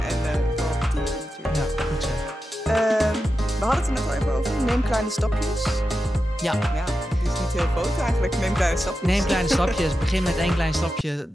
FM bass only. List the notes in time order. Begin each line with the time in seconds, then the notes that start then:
0.10 A#1
0.34 A#1
0.58 A#1
0.97 D#1
1.45 D#1
1.79 D#1
2.03 D#1
2.66 D#2
3.00 D#2
3.39 G#1
3.73 G#1
3.97 G#1
4.21 G#1
4.45 G#1
4.84 G#1
5.32 G#1
5.66 G#1
5.90 G#1
6.53 G#2
6.87 A#1
7.26 A#1
7.60 A#1
7.84 A#1
8.08 A#1
8.32 A#1
8.71 D#1
9.19 D#1
9.53 D#1
9.78 D#1
10.26 D#1
10.40 D#1
10.74 D#2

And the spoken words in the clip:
En eh, vooral dieren natuurlijk. Ja, goed zeg. Ehm, we hadden het er net al even over. Neem kleine stapjes. Ja, Ja, die is niet heel groot eigenlijk. Neem kleine stapjes. neem kleine stapjes. Begin met één klein stapje.